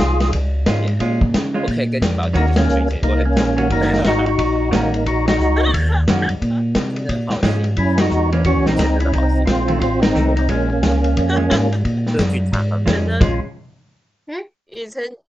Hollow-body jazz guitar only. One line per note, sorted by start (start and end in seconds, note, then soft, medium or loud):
0.67 0.86 G#3 medium
0.67 0.86 C#4 medium
0.67 0.86 F4 medium
1.00 1.19 G#3 medium
1.00 1.20 C#4 medium
1.00 1.20 F4 medium
1.54 1.66 G#3 medium
1.54 1.67 C#4 medium
1.54 1.67 F4 medium
2.33 2.53 D#3 medium
2.33 2.54 A#3 medium
2.33 2.54 C#4 medium
2.33 2.54 F#4 medium
3.57 4.01 D#3 medium
3.57 4.02 A#3 medium
3.57 4.02 C#4 medium
3.57 4.02 F#4 medium
4.71 4.91 D#3 medium
4.71 4.91 A#3 medium
4.71 4.91 C#4 medium
4.71 4.92 F#4 medium
6.08 6.27 D#3 medium
6.08 6.27 A#3 medium
6.08 6.27 C#4 medium
6.08 6.27 F#4 medium
7.44 7.63 F3 medium
7.44 7.63 G#3 medium
7.44 7.63 C#4 medium
8.33 8.77 E3 medium
8.33 8.77 A#3 medium
8.33 8.77 C#4 medium
9.68 9.79 D#3 medium
9.68 9.80 A3 medium
9.68 9.80 C4 medium
10.15 10.34 D#3 medium
10.15 10.34 A3 medium
10.15 10.35 C4 medium
10.49 10.68 F3 soft
10.49 10.68 G#3 medium
10.49 10.68 C#4 medium
11.37 11.49 F3 medium
11.37 11.49 G#3 medium
11.37 11.49 C#4 medium
12.86 13.05 F3 medium
12.86 13.05 G#3 medium
12.86 13.05 C#4 medium
13.20 13.39 F3 medium
13.20 13.39 G#3 medium
13.20 13.40 C#4 medium